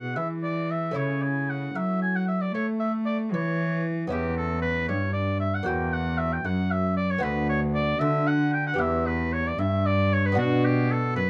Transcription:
0.00 0.14 B2 medium
0.00 0.19 B2 medium
0.00 0.90 G#3 soft
0.00 0.91 E4 soft
0.00 0.16 F#5 medium
0.16 0.92 E3 soft
0.16 0.96 E3 medium
0.16 0.28 E5 medium
0.43 0.72 D5 medium
0.71 0.98 E5 medium
0.91 2.53 A3 soft
0.91 4.06 C#4 soft
0.91 4.06 E4 soft
0.95 1.71 C#3 soft
0.95 1.74 C#3 medium
0.95 1.24 C#5 medium
1.22 1.51 G#5 medium
1.50 1.78 F#5 medium
1.75 2.53 F#3 medium
1.75 2.50 F#3 medium
1.75 2.01 E5 medium
2.02 2.17 G#5 loud
2.16 2.27 F#5 medium
2.28 2.43 E5 medium
2.42 2.54 D5 medium
2.53 3.34 A3 medium
2.53 3.29 A3 medium
2.53 2.66 C#5 medium
2.80 2.92 E5 medium
3.06 3.18 D5 medium
3.33 4.11 E3 medium
3.33 4.08 E3 medium
3.33 3.83 C#5 loud
4.07 5.61 B3 medium
4.07 5.61 C#4 medium
4.07 5.62 E4 medium
4.07 4.35 G4 medium
4.11 4.91 E2 medium
4.11 4.85 E2 medium
4.37 4.61 A4 medium
4.62 4.88 B4 loud
4.88 5.63 G2 medium
4.88 5.66 G2 medium
4.88 5.12 C#5 medium
5.13 5.39 D5 medium
5.40 5.56 E5 medium
5.54 5.65 F#5 medium
5.63 6.43 E2 medium
5.63 7.17 A#3 medium
5.63 7.18 C#4 soft
5.63 7.19 F#4 medium
5.63 5.94 G5 medium
5.67 6.41 E2 medium
5.93 6.20 F#5 loud
6.18 6.34 E5 loud
6.33 6.47 G5 medium
6.44 7.19 F#2 medium
6.44 7.22 F#2 medium
6.44 6.73 F#5 medium
6.71 6.96 E5 loud
6.97 7.12 D5 medium
7.11 7.24 C#5 medium
7.18 7.99 D2 medium
7.18 8.72 B3 medium
7.18 8.74 F#4 medium
7.18 7.49 B4 medium
7.23 7.97 D2 medium
7.49 7.61 C#5 medium
7.74 8.01 D5 loud
8.00 8.78 D3 medium
8.00 8.76 D3 medium
8.00 8.29 E5 loud
8.27 8.53 F#5 loud
8.53 8.66 G5 loud
8.67 8.81 F#5 medium
8.74 10.31 B3 medium
8.74 10.32 G4 medium
8.78 9.54 E2 medium
8.78 9.57 E2 medium
8.78 9.08 E5 loud
9.06 9.34 B4 medium
9.33 9.49 C#5 loud
9.48 9.61 D5 medium
9.58 10.39 G2 medium
9.58 10.34 G2 medium
9.58 9.88 E5 loud
9.86 10.15 D5 loud
10.13 10.27 C#5 loud
10.26 10.38 B4 loud
10.32 11.29 B3 medium
10.32 11.29 D4 medium
10.32 11.29 F#4 medium
10.37 11.12 B2 medium
10.37 11.17 B2 medium
10.37 10.67 F#4 medium
10.65 10.93 G4 medium
10.91 11.15 A4 medium
11.15 11.29 F#2 medium
11.15 11.28 B4 loud

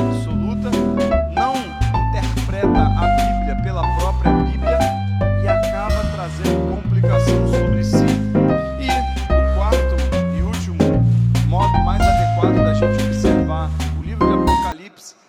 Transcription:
0.00 0.27 A1 medium
0.00 0.14 G3 medium
0.00 0.14 B3 soft
0.00 0.14 C#4 soft
0.00 0.15 E4 medium
0.00 1.02 E5 medium
0.30 1.09 E1 medium
0.30 brush sweep soft
0.72 1.13 G3 soft
0.72 1.13 B3 soft
0.72 1.13 C#4 soft
0.72 1.13 E4 medium
0.72 snare medium
0.72 hi-hat pedal soft
0.97 1.13 C#5 medium
0.97 snare soft
1.11 1.76 D2 medium
1.11 1.17 E5 medium
1.11 brush sweep soft
1.37 1.90 G5 loud
1.54 snare medium
1.54 hi-hat pedal soft
1.80 1.94 A2 medium
1.80 kick soft
1.80 snare soft
1.94 2.46 A1 medium
1.94 2.79 A5 medium
1.94 brush sweep soft
2.22 snare soft
2.37 snare medium
2.37 hi-hat pedal medium
2.49 2.62 G1 medium
2.63 2.76 F#1 medium
2.63 2.76 F3 medium
2.63 2.76 A3 medium
2.63 2.76 B3 medium
2.63 2.76 D4 medium
2.75 3.54 G1 medium
2.75 3.03 G5 medium
2.75 brush sweep soft
3.02 3.87 F5 loud
3.18 snare medium
3.18 hi-hat pedal medium
3.58 4.36 B1 medium
3.58 brush sweep soft
3.83 4.26 A5 medium
3.99 snare medium
3.99 hi-hat pedal soft
4.25 4.38 E3 medium
4.25 4.39 G3 medium
4.25 4.39 B3 medium
4.25 4.39 D4 medium
4.25 4.61 G5 medium
4.40 4.78 C2 medium
4.40 brush sweep soft
4.62 4.68 D#5 medium
4.66 4.81 E5 medium
4.80 5.19 G2 medium
4.80 5.23 G5 medium
4.80 snare medium
4.80 hi-hat pedal medium
5.21 5.99 G1 medium
5.21 5.49 D5 medium
5.21 brush sweep soft
5.48 5.91 E5 loud
5.63 snare medium
5.63 hi-hat pedal medium
5.88 7.21 D#5 medium
5.88 kick medium
5.88 ride medium
6.03 6.67 D#2 medium
6.03 brush sweep medium
6.44 6.69 F3 medium
6.44 6.69 G3 soft
6.44 6.69 A#3 soft
6.44 6.69 C#4 medium
6.44 snare medium
6.44 hi-hat pedal medium
6.70 6.84 C#2 medium
6.85 7.63 A#1 medium
6.85 brush sweep soft
7.04 7.12 C5 medium
7.13 7.54 C#5 medium
7.27 7.67 F3 medium
7.27 7.67 G3 soft
7.27 7.68 A#3 soft
7.27 7.68 C#4 medium
7.27 snare medium
7.27 hi-hat pedal medium
7.53 8.52 C5 medium
7.53 snare soft
7.67 8.45 G#1 medium
7.67 brush sweep soft
7.93 8.06 D#3 medium
7.93 8.07 G3 medium
7.93 8.06 A#3 medium
7.93 8.07 C4 medium
8.08 snare medium
8.08 hi-hat pedal medium
8.34 8.47 D#3 medium
8.34 8.47 G3 medium
8.34 8.48 A#3 medium
8.34 8.48 C4 medium
8.48 9.26 C2 medium
8.48 8.87 D#5 medium
8.48 brush sweep soft
8.89 9.27 G5 medium
8.89 snare medium
8.89 hi-hat pedal medium
9.16 snare soft
9.30 10.08 C2 medium
9.30 9.72 D#5 medium
9.30 brush sweep medium
9.72 10.10 C5 medium
9.72 snare medium
9.72 hi-hat pedal medium
9.98 snare soft
10.12 10.90 F2 medium
10.12 10.75 C#5 medium
10.12 brush sweep soft
10.12 snare soft
10.39 kick medium
10.53 snare medium
10.53 hi-hat pedal soft
10.79 10.92 D#3 medium
10.79 10.92 G#3 medium
10.79 10.92 C4 medium
10.79 10.92 C#4 medium
10.79 snare soft
10.93 11.71 A#1 medium
10.93 brush sweep medium
11.35 snare medium
11.35 hi-hat pedal medium
11.60 11.75 A#5 medium
11.60 snare soft
11.74 12.13 F1 medium
11.74 11.99 G5 medium
11.74 brush sweep soft
12.00 12.58 F5 loud
12.00 kick medium
12.00 crash medium
12.15 12.54 A1 medium
12.15 hi-hat pedal soft
12.42 12.55 F#3 medium
12.42 12.55 A#3 medium
12.42 12.56 C4 medium
12.42 12.56 D#4 medium
12.56 13.35 G#1 medium
12.56 12.81 D#5 medium
12.56 brush sweep soft
12.82 13.60 C5 medium
12.98 snare medium
12.98 hi-hat pedal medium
13.24 13.37 F#3 medium
13.24 13.37 A#3 medium
13.24 13.37 C4 medium
13.24 13.37 D#4 medium
13.24 kick soft
13.24 snare soft
13.39 14.02 D#2 medium
13.39 brush sweep medium
13.80 snare medium
13.80 hi-hat pedal medium
14.05 14.19 D#2 medium
14.20 14.72 C#2 medium
14.20 14.44 F3 medium
14.20 14.44 G3 medium
14.20 14.44 C4 medium
14.20 14.44 D#4 medium
14.20 14.45 C6 loud
14.20 brush sweep medium
14.47 14.72 A#5 loud
14.47 kick medium
14.47 crash medium
14.61 hi-hat pedal soft

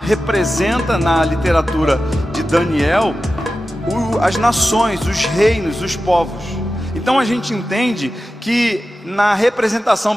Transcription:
0.00 2.11 C2 medium
0.00 0.31 D3 medium
0.00 2.09 D3 medium
0.00 5.69 G3 medium
0.00 0.33 A3 medium
0.00 0.35 A3 medium
0.00 0.39 E4 loud
0.00 2.09 E4 medium
0.00 5.69 G4 medium
0.13 open hi-hat medium
0.27 0.50 E5 medium
0.31 0.98 D3 medium
0.31 2.11 B3 medium
0.31 closed hi-hat medium
0.35 1.00 A3 medium
0.35 1.02 E4 loud
0.57 cross-stick medium
0.57 open hi-hat medium
0.72 closed hi-hat medium
0.79 cross-stick loud
0.79 closed hi-hat soft
1.00 1.12 D3 loud
1.00 1.13 A3 medium
1.00 1.14 E4 loud
1.00 1.25 E5 medium
1.00 kick medium
1.00 open hi-hat medium
1.16 cross-stick medium
1.16 closed hi-hat soft
1.23 closed hi-hat medium
1.46 kick loud
1.46 open hi-hat medium
1.68 cross-stick loud
1.68 closed hi-hat medium
1.82 1.89 D5 medium
1.82 cross-stick medium
1.90 2.18 A4 medium
1.90 open hi-hat medium
2.09 5.45 G1 medium
2.09 2.76 B2 medium
2.09 5.43 A3 medium
2.09 2.78 A3 medium
2.09 kick loud
2.09 closed hi-hat medium
2.13 5.43 B2 medium
2.13 2.80 F#4 medium
2.13 3.89 F#5 medium
2.35 cross-stick medium
2.35 open hi-hat medium
2.49 closed hi-hat medium
2.57 cross-stick loud
2.57 closed hi-hat medium
2.77 2.90 B2 loud
2.77 2.91 A3 medium
2.77 2.92 F#4 loud
2.77 kick loud
2.77 open hi-hat medium
2.94 cross-stick medium
3.01 closed hi-hat medium
3.24 kick loud
3.24 open hi-hat medium
3.38 cross-stick medium
3.46 cross-stick loud
3.46 closed hi-hat medium
3.68 open hi-hat medium
3.82 4.05 E5 medium
3.87 4.53 B2 medium
3.87 5.44 G3 medium
3.87 4.55 A3 medium
3.87 closed hi-hat medium
3.95 4.57 F#4 medium
4.13 cross-stick medium
4.13 open hi-hat medium
4.27 closed hi-hat medium
4.35 cross-stick loud
4.35 closed hi-hat medium
4.55 4.68 B2 loud
4.55 4.69 A3 medium
4.55 4.70 F#4 loud
4.55 4.78 E5 medium
4.55 kick medium
4.55 open hi-hat medium
4.72 cross-stick medium
4.72 closed hi-hat soft
4.78 4.88 E5 medium
4.78 closed hi-hat medium
4.93 4.98 E5 medium
5.01 kick loud
5.01 open hi-hat medium
5.16 5.46 E5 medium
5.24 cross-stick loud
5.24 closed hi-hat medium
5.39 9.13 D3 medium
5.39 cross-stick medium
5.46 6.98 E1 loud
5.46 9.19 D3 medium
5.46 9.19 G3 medium
5.46 9.19 F#4 medium
5.46 kick loud
5.52 9.25 F#4 medium

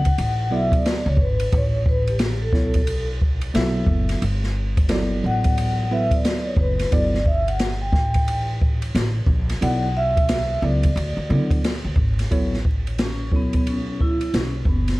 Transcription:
0.00 0.11 C#2 medium
0.00 0.56 F#5 loud
0.05 kick medium
0.05 ride medium
0.18 0.51 A1 medium
0.18 ride medium
0.50 0.78 B1 medium
0.50 1.02 F#3 medium
0.50 1.02 B3 medium
0.50 1.02 E4 medium
0.50 1.02 A4 medium
0.50 1.02 D5 medium
0.50 0.74 E5 medium
0.72 1.09 D5 medium
0.72 kick medium
0.72 ride medium
0.86 snare loud
0.86 hi-hat pedal medium
0.86 ride medium
1.06 1.18 C#2 loud
1.06 1.20 C#5 medium
1.17 1.44 G#1 medium
1.17 kick medium
1.21 1.55 B4 medium
1.40 ride medium
1.52 2.53 A1 loud
1.52 1.86 C#5 loud
1.52 kick loud
1.52 ride medium
1.86 2.09 B4 medium
1.86 kick medium
2.07 2.43 G4 medium
2.07 ride soft
2.19 snare loud
2.19 hi-hat pedal medium
2.19 ride medium
2.42 3.05 A4 medium
2.53 3.51 B1 loud
2.53 2.80 F#3 medium
2.53 2.80 B3 medium
2.53 2.80 E4 medium
2.53 2.80 A4 medium
2.53 2.80 C#5 medium
2.53 kick medium
2.53 snare soft
2.74 kick medium
2.74 ride medium
2.87 ride medium
3.22 kick medium
3.41 ride medium
3.54 3.81 B1 medium
3.54 4.22 F#3 medium
3.54 4.22 B3 medium
3.54 4.22 E4 medium
3.54 4.23 A4 medium
3.54 4.23 E5 loud
3.54 snare loud
3.54 hi-hat pedal medium
3.54 ride medium
3.86 4.14 F#1 medium
3.86 kick medium
4.09 snare soft
4.09 ride medium
4.22 5.19 G1 loud
4.22 ride medium
4.44 snare soft
4.77 kick loud
4.77 ride medium
4.89 5.85 F#3 medium
4.89 5.86 B3 medium
4.89 5.86 E4 medium
4.89 5.86 A4 medium
4.89 5.86 D5 medium
4.89 snare loud
4.89 hi-hat pedal medium
4.89 ride medium
5.24 6.21 A1 medium
5.24 5.88 F#5 loud
5.44 kick medium
5.44 ride medium
5.58 ride medium
5.91 6.87 F#3 medium
5.91 6.87 B3 medium
5.91 6.87 E4 medium
5.91 6.87 A4 medium
5.91 6.88 B4 medium
5.91 6.11 E5 medium
6.11 6.48 D5 medium
6.11 kick loud
6.11 ride medium
6.25 snare loud
6.25 hi-hat pedal medium
6.25 ride medium
6.47 6.59 C#5 medium
6.57 6.84 F#1 medium
6.57 6.90 B4 medium
6.57 kick loud
6.79 snare soft
6.79 ride medium
6.91 7.89 G1 medium
6.91 7.18 F#3 medium
6.91 7.18 B3 medium
6.91 7.18 E4 medium
6.91 7.18 A4 medium
6.91 7.18 D5 medium
6.91 7.27 D5 loud
6.91 kick loud
6.91 ride medium
7.15 snare soft
7.26 7.36 E5 medium
7.26 kick loud
7.48 7.63 F#5 loud
7.48 ride medium
7.59 snare loud
7.59 hi-hat pedal medium
7.59 ride medium
7.82 8.44 G5 loud
7.93 8.90 A1 loud
7.93 kick medium
7.93 snare soft
8.14 kick medium
8.14 ride medium
8.28 ride medium
8.62 kick medium
8.82 ride medium
8.95 9.21 A1 loud
8.95 snare loud
8.95 hi-hat pedal medium
8.95 ride medium
9.26 9.54 A#1 medium
9.26 kick loud
9.49 snare soft
9.49 ride medium
9.61 10.59 B1 loud
9.61 9.88 F#3 medium
9.61 9.88 B3 medium
9.61 9.88 E4 medium
9.61 9.88 A4 medium
9.61 9.88 D5 medium
9.61 9.97 F#5 loud
9.61 ride medium
9.97 10.60 E5 loud
10.17 kick loud
10.17 ride medium
10.29 snare loud
10.29 hi-hat pedal medium
10.29 ride medium
10.62 10.89 C#2 loud
10.62 10.89 F#3 medium
10.62 10.89 B3 medium
10.62 10.89 E4 medium
10.62 10.89 A4 medium
10.62 10.90 D5 medium
10.62 11.27 D5 medium
10.83 kick medium
10.83 ride medium
10.96 11.13 D2 loud
10.96 ride medium
11.17 11.32 D2 medium
11.30 11.57 D3 loud
11.30 11.72 F#3 medium
11.30 11.72 B3 medium
11.30 11.73 E4 medium
11.30 11.73 A4 medium
11.30 11.73 D5 medium
11.51 kick loud
11.51 ride medium
11.64 snare loud
11.64 hi-hat pedal medium
11.64 ride medium
11.84 11.95 D2 loud
11.96 12.23 G#1 medium
11.96 kick loud
12.19 snare soft
12.19 ride medium
12.31 13.32 A1 medium
12.31 12.57 F#3 medium
12.31 12.57 B3 medium
12.31 12.57 E4 medium
12.31 12.58 A4 medium
12.31 12.58 C#5 loud
12.31 kick loud
12.31 ride medium
12.54 snare soft
12.65 kick medium
12.87 ride soft
12.98 13.35 C#4 medium
12.98 snare loud
12.98 hi-hat pedal medium
12.98 ride medium
13.32 14.29 B1 medium
13.32 14.28 F#3 medium
13.32 14.28 B3 medium
13.32 14.28 E4 soft
13.32 14.29 A4 medium
13.32 14.29 C#5 medium
13.32 kick medium
13.36 13.54 B3 medium
13.53 13.62 B3 medium
13.53 kick medium
13.53 ride medium
13.67 14.02 C#4 medium
13.67 ride medium
14.01 14.35 E4 medium
14.01 kick medium
14.21 ride soft
14.34 14.60 B1 medium
14.34 14.48 C#4 medium
14.34 snare loud
14.34 hi-hat pedal soft
14.34 ride medium
14.63 14.93 F#1 medium
14.63 14.68 C#4 medium
14.63 kick medium
14.69 14.99 B3 medium
14.88 snare soft
14.88 ride medium

